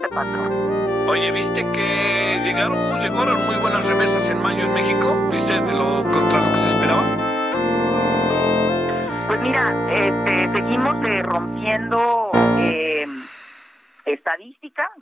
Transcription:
Already playing: F4 C5
0.11 A#1 G3 D4 G4 A#4
0.49 C5
0.68 D#5
0.86 F3 D4 D5
1.61 F4 D5
2.17 D#5
2.35 F3 D4 G5
2.54 F5
2.72 D#5
2.91 F5
3.09 G3 C4 E5
3.46 G3
3.83 E4 G4 D5
4.20 D4 F4
4.57 G4 C5
5.30 C4 E4
5.67 A#3 G4
6.04 A1 F3 D4 F4 A4
6.41 F3 D#4
6.79 C4 D4
7.16 C4 D#4 A4
7.53 F1 A#3 D4 F4 C5
7.92 D4
8.30 A3 D#4 A4
8.69 F4
9.09 A#1 A#3 D4 A#4
12.33 A#1 A#3 D4 F4 A#4

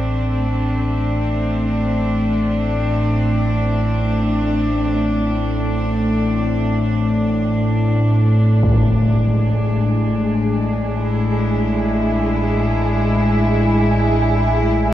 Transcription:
Already playing: A1 A2 A3 C4 D4
8.63 A2 G#4, impact
9.14 G#3
10.97 E4

